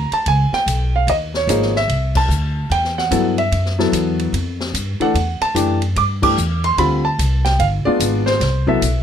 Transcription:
0.00 0.13 A#5 loud
0.11 0.27 A5 loud
0.11 muted upright bass stroke soft
0.11 ride soft
0.26 0.51 C#2 medium
0.26 0.52 G#5 loud
0.26 ride medium
0.52 0.95 G5 loud
0.52 muted upright bass stroke soft
0.52 snare soft
0.66 1.06 B1 medium
0.66 hi-hat pedal medium
0.66 ride medium
0.96 1.09 F5 medium
1.07 1.47 D#2 medium
1.07 1.15 D#5 medium
1.07 ride medium
1.34 1.73 C#5 medium
1.34 snare soft
1.47 1.87 G#1 medium
1.47 1.72 F3 medium
1.47 1.72 A#3 medium
1.47 1.72 D#4 medium
1.47 1.72 G#4 medium
1.47 hi-hat pedal medium
1.47 ride medium
1.62 snare soft
1.76 2.18 E5 loud
1.76 snare soft
1.88 2.28 C2 medium
1.88 ride medium
2.15 2.67 A5 loud
2.15 kick medium
2.15 crash medium
2.28 2.69 D2 medium
2.28 hi-hat pedal medium
2.70 3.10 E2 medium
2.70 2.98 G5 loud
2.70 ride medium
2.84 snare soft
2.98 3.35 F#5 medium
2.98 snare soft
3.11 3.51 G2 medium
3.11 3.35 F#3 medium
3.11 3.35 B3 medium
3.11 3.35 E4 medium
3.11 3.35 A4 medium
3.11 hi-hat pedal medium
3.11 ride medium
3.38 3.89 E5 medium
3.38 ride soft
3.52 3.91 F#2 medium
3.52 ride medium
3.66 snare soft
3.79 4.31 F#3 medium
3.79 4.31 B3 medium
3.79 4.31 E4 medium
3.79 4.31 A4 medium
3.79 snare soft
3.92 4.32 E2 medium
3.92 hi-hat pedal medium
3.92 ride medium
4.19 ride soft
4.33 4.73 F2 medium
4.33 ride medium
4.60 snare medium
4.73 4.98 G2 medium
4.73 hi-hat pedal medium
4.73 ride medium
5.00 5.13 E3 medium
5.00 5.14 A3 medium
5.00 5.14 D4 medium
5.00 5.14 A4 medium
5.00 5.39 F#5 loud
5.00 muted upright bass stroke soft
5.00 ride soft
5.14 5.39 E2 medium
5.14 ride medium
5.41 5.79 A5 loud
5.41 muted upright bass stroke soft
5.41 ride medium
5.55 5.95 F#2 medium
5.55 5.79 E3 medium
5.55 5.79 A3 medium
5.55 5.79 D4 medium
5.55 5.79 G4 medium
5.55 hi-hat pedal medium
5.55 ride medium
5.82 ride soft
5.96 6.36 G2 medium
5.96 6.03 D6 loud
5.96 ride medium
6.22 6.35 E3 medium
6.22 6.36 A3 medium
6.22 6.36 D4 medium
6.22 6.36 G4 medium
6.22 6.61 D6 loud
6.22 kick medium
6.22 crash medium
6.37 6.77 E2 medium
6.37 hi-hat pedal medium
6.64 6.79 C6 loud
6.64 ride medium
6.77 7.17 D2 medium
6.77 7.02 D3 medium
6.77 7.02 G3 medium
6.77 7.02 C4 medium
6.77 7.02 F4 medium
6.77 7.05 B5 loud
6.77 ride medium
7.05 7.42 A5 loud
7.18 7.58 C2 medium
7.18 hi-hat pedal medium
7.18 ride medium
7.45 7.60 G5 medium
7.45 snare medium
7.45 ride medium
7.59 7.84 G1 medium
7.59 7.66 F5 medium
7.59 ride medium
7.85 8.38 G#3 medium
7.85 8.38 B3 medium
7.85 8.38 D4 medium
7.85 8.38 F4 medium
7.85 8.27 D5 loud
7.85 muted upright bass stroke soft
8.00 8.39 G#1 medium
8.00 hi-hat pedal medium
8.00 ride medium
8.26 8.68 C5 loud
8.26 snare medium
8.40 8.80 C2 medium
8.40 snare soft
8.40 ride medium
8.67 8.80 F#3 medium
8.67 8.80 B3 medium
8.67 8.80 E4 medium
8.67 8.80 A4 medium
8.67 9.02 E5 medium
8.67 kick medium
8.82 9.02 B1 medium
8.82 hi-hat pedal medium
8.82 ride medium

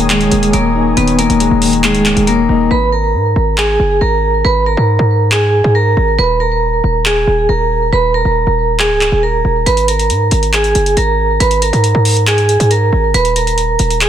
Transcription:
0.00 0.30 D#1 loud
0.00 0.10 D#3 medium
0.00 0.75 G#3 medium
0.00 0.30 A#3 medium
0.00 2.67 C#5 medium
0.00 2.67 G#5 medium
0.00 2.67 D#6 medium
0.10 0.95 D#3 medium
0.10 0.51 G#3 medium
0.10 0.51 G#4 medium
0.10 clap loud
0.10 closed hi-hat medium
0.21 closed hi-hat medium
0.32 0.53 D#1 loud
0.32 0.52 A#3 medium
0.32 closed hi-hat medium
0.43 closed hi-hat medium
0.53 0.95 D#1 loud
0.53 0.94 A#3 medium
0.53 1.17 A#3 medium
0.53 0.95 A#4 medium
0.53 closed hi-hat medium
0.75 1.84 D#4 medium
0.97 1.28 D#1 loud
0.97 1.61 D#3 medium
0.97 1.14 B3 loud
0.97 1.14 B4 medium
0.97 closed hi-hat medium
1.08 closed hi-hat medium
1.19 1.80 A#3 medium
1.19 2.04 A#3 medium
1.19 1.80 A#4 medium
1.19 closed hi-hat medium
1.30 1.50 D#1 loud
1.30 closed hi-hat medium
1.40 2.49 G#3 medium
1.40 closed hi-hat medium
1.51 1.96 D#1 loud
1.62 1.82 D#3 medium
1.62 open hi-hat medium
1.73 closed hi-hat soft
1.84 2.71 D#3 medium
1.84 2.25 G#3 medium
1.84 2.25 G#4 medium
1.84 clap loud
1.84 closed hi-hat medium
1.95 2.15 C#1 loud
1.95 closed hi-hat medium
2.05 2.26 A#3 medium
2.05 clap loud
2.05 closed hi-hat medium
2.17 2.48 D#1 loud
2.17 closed hi-hat medium
2.27 2.68 A#3 medium
2.27 2.71 A#3 medium
2.27 2.69 A#4 medium
2.27 closed hi-hat medium
2.49 2.70 D#1 loud
2.49 2.71 D#4 loud
2.71 3.16 G#1 loud
2.71 2.88 B4 loud
2.71 2.88 B5 medium
2.92 3.54 A#4 medium
2.92 3.54 A#5 medium
3.14 3.35 G#2 loud
3.36 3.78 G#1 loud
3.58 3.99 G#4 medium
3.58 3.99 G#5 medium
3.58 clap loud
3.80 4.00 F#1 loud
4.01 4.43 G#1 loud
4.01 4.42 A#4 medium
4.01 4.42 A#5 medium
4.45 4.76 G#1 loud
4.45 4.62 B4 loud
4.45 4.62 B5 medium
4.66 5.28 A#4 medium
4.66 5.28 A#5 medium
4.77 4.98 G#2 loud
4.99 5.62 G#2 loud
5.32 5.73 G#4 medium
5.32 5.73 G#5 medium
5.32 clap loud
5.64 5.96 G#2 loud
5.75 6.16 A#4 medium
5.75 6.16 A#5 medium
5.97 6.18 G#1 loud
6.18 6.81 D#1 loud
6.18 6.36 B4 loud
6.18 6.36 B5 medium
6.40 7.02 A#4 medium
6.40 7.02 A#5 medium
6.84 7.26 D#1 loud
7.06 7.46 G#4 medium
7.06 7.47 G#5 medium
7.06 clap loud
7.27 7.48 D#1 loud
7.49 7.91 D#1 loud
7.49 7.90 A#4 medium
7.49 7.90 A#5 medium
7.93 8.24 D#1 loud
7.93 8.10 B4 loud
7.93 8.10 B5 medium
8.14 8.76 A#4 medium
8.14 8.76 A#5 medium
8.25 8.46 D#1 loud
8.47 8.92 D#1 loud
8.79 9.20 G#4 medium
8.79 9.21 G#5 medium
8.79 clap loud
8.90 9.11 C#1 loud
9.01 clap medium
9.12 9.43 D#1 loud
9.23 9.64 A#4 medium
9.23 9.64 A#5 medium
9.45 9.66 D#1 loud
9.66 10.12 G#1 loud
9.66 9.84 B4 loud
9.66 9.84 B5 medium
9.66 closed hi-hat medium
9.77 closed hi-hat medium
9.88 10.49 A#4 medium
9.88 10.50 A#5 medium
9.88 closed hi-hat medium
9.99 closed hi-hat medium
10.10 10.31 G#2 medium
10.10 closed hi-hat medium
10.31 10.73 G#1 loud
10.31 closed hi-hat medium
10.43 closed hi-hat soft
10.53 10.94 G#4 medium
10.53 10.95 G#5 medium
10.53 clap loud
10.53 closed hi-hat medium
10.64 closed hi-hat medium
10.75 10.96 F#1 loud
10.75 closed hi-hat medium
10.86 closed hi-hat medium
10.97 11.39 G#1 loud
10.97 11.38 A#4 medium
10.97 11.38 A#5 medium
10.97 closed hi-hat medium
11.40 11.72 G#1 loud
11.40 11.58 B4 loud
11.40 11.58 B5 medium
11.40 closed hi-hat medium
11.51 closed hi-hat medium
11.62 12.23 A#4 medium
11.62 12.24 A#5 medium
11.62 closed hi-hat medium
11.73 11.94 G#2 loud
11.73 closed hi-hat medium
11.84 closed hi-hat medium
11.95 12.57 G#2 loud
12.05 open hi-hat medium
12.17 closed hi-hat soft
12.27 12.68 G#4 medium
12.27 12.69 G#5 medium
12.27 clap loud
12.27 closed hi-hat medium
12.38 closed hi-hat medium
12.49 closed hi-hat medium
12.60 12.91 G#2 loud
12.60 closed hi-hat medium
12.71 13.12 A#4 medium
12.71 13.12 A#5 medium
12.71 closed hi-hat medium
12.93 13.13 G#1 loud
13.14 13.77 D#1 loud
13.14 13.31 B4 loud
13.14 13.32 B5 medium
13.14 closed hi-hat medium
13.25 closed hi-hat medium
13.36 13.97 A#4 medium
13.36 13.98 A#5 medium
13.36 closed hi-hat medium
13.47 closed hi-hat soft
13.58 closed hi-hat medium
13.79 14.09 D#1 loud
13.79 closed hi-hat medium
13.91 closed hi-hat soft
14.01 14.09 G#4 medium
14.01 14.09 G#5 medium
14.01 clap loud
14.01 closed hi-hat medium

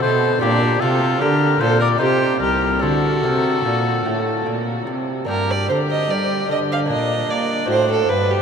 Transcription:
0.00 0.42 B2 medium
0.00 0.39 B2 medium
0.00 0.36 A3 medium
0.00 0.37 C4 soft
0.00 0.37 F#4 medium
0.00 0.41 A4 medium
0.00 0.41 C5 loud
0.39 0.81 A#2 medium
0.39 0.78 A#2 medium
0.39 1.96 D4 medium
0.39 0.80 D4 medium
0.39 1.97 G4 medium
0.39 0.82 G4 loud
0.80 1.21 C3 medium
0.80 1.18 C3 medium
0.80 1.22 F4 medium
0.80 1.20 A4 loud
1.20 1.61 D3 medium
1.20 1.57 D3 medium
1.20 1.60 G4 medium
1.20 1.62 A#4 loud
1.61 1.97 A#2 medium
1.61 2.00 A#2 medium
1.61 1.80 A4 medium
1.61 1.81 C5 loud
1.80 1.88 A#4 medium
1.80 1.99 D5 loud
1.98 2.38 C3 medium
1.98 2.41 C3 medium
1.98 2.79 D#4 medium
1.98 2.80 G4 medium
1.98 2.41 G4 medium
1.98 2.39 C5 loud
2.40 2.84 C2 medium
2.40 2.82 G4 medium
2.40 2.83 A#4 loud
2.79 3.20 D3 medium
2.79 3.24 D3 medium
2.79 5.23 D4 medium
2.79 4.87 A4 loud
2.84 4.84 F#4 medium
3.24 3.61 C3 medium
3.24 3.64 C3 medium
3.65 4.05 A#2 medium
3.65 4.02 A#2 soft
4.06 4.45 A2 medium
4.06 4.42 A2 medium
4.46 4.83 A#2 soft
4.46 4.87 A#2 medium
4.87 5.24 C3 soft
4.87 5.28 C3 medium
5.25 5.65 G2 soft
5.25 6.83 A#3 soft
5.25 6.84 D4 soft
5.25 6.85 G4 medium
5.29 5.71 G2 medium
5.29 5.52 A#4 medium
5.50 5.69 D5 medium
5.69 6.09 D3 medium
5.69 6.06 D3 soft
5.69 5.77 C5 medium
5.91 6.12 D#5 medium
6.09 6.45 G3 soft
6.09 6.49 G3 medium
6.09 6.50 D5 medium
6.49 6.85 D3 soft
6.49 6.91 D3 medium
6.49 6.58 D#5 medium
6.72 6.79 F5 medium
6.86 7.25 A#2 soft
6.86 7.28 A#3 soft
6.86 7.66 D4 soft
6.86 8.41 D4 medium
6.90 7.29 A#2 medium
6.90 7.32 D#5 medium
7.29 7.65 A#3 soft
7.29 7.68 A#3 medium
7.29 7.69 D5 medium
7.66 8.05 A2 soft
7.66 8.08 A2 medium
7.66 8.41 C4 soft
7.66 8.41 F#4 soft
7.66 7.89 C5 medium
7.91 8.10 A4 medium
8.09 8.41 G2 medium
8.09 8.41 G2 soft
8.09 8.32 B4 medium
8.31 8.41 G4 medium

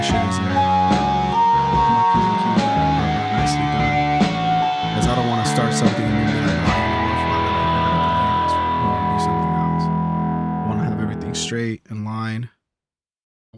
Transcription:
0.09 0.87 F#2 loud
0.09 2.15 F#3 medium
0.09 kick medium
0.09 open hi-hat soft
0.13 0.22 F5 medium
0.49 2.55 C#4 medium
0.56 1.36 G#5 medium
0.90 1.29 C#2 medium
0.90 1.73 F#4 medium
0.90 snare loud
0.90 open hi-hat soft
1.32 3.38 A#4 medium
1.32 2.57 A#5 medium
1.53 1.90 C#2 medium
1.73 3.38 F#4 medium
1.73 kick loud
1.73 open hi-hat soft
2.14 2.52 F#3 medium
2.14 2.97 G#3 medium
2.14 kick medium
2.56 3.38 C#4 medium
2.56 3.00 G#5 medium
2.56 snare medium
2.56 open hi-hat soft
2.76 3.13 D#2 medium
2.99 3.39 G#3 medium
2.99 6.26 F#5 medium
3.38 4.16 D2 loud
3.38 5.43 D3 medium
3.38 kick medium
3.38 open hi-hat soft
3.79 5.85 D4 medium
3.79 kick medium
4.20 4.58 A1 loud
4.20 5.03 F#4 medium
4.20 snare loud
4.20 open hi-hat soft
4.62 6.67 A4 medium
4.83 5.19 A1 medium
5.03 6.68 F#4 medium
5.03 kick loud
5.03 open hi-hat medium
5.45 5.81 D3 medium
5.45 6.25 A3 medium
5.85 6.68 D4 medium
5.85 snare medium
5.85 open hi-hat soft
6.05 6.23 C2 medium
6.26 6.44 D2 medium
6.26 6.67 A3 medium
6.26 snare soft
6.46 6.65 E2 medium
6.46 snare medium
6.66 11.42 E1 loud
6.66 11.45 E3 medium
6.66 11.46 G#3 medium
6.66 11.47 B3 loud
6.66 10.71 B5 medium
6.66 kick medium
6.66 snare medium
6.66 china medium
6.70 11.47 E4 loud

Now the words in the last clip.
shit is there You're on your P's. all my P's and Q's are, are, are nicely done. Because I don't want to start something and then be like, oh, you know what, fool, I gotta I gotta delay this for you know, do something else. I wanna have everything straight in line. I